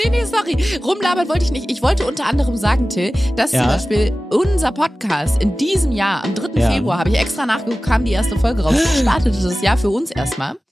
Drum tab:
SD |------o-----o---|------o--------o|------o----ro--o|------o--------o|
BD |o--o----o--o--o-|o--o--o-o--o----|o--o----o--o----|o--o--o-o--o----|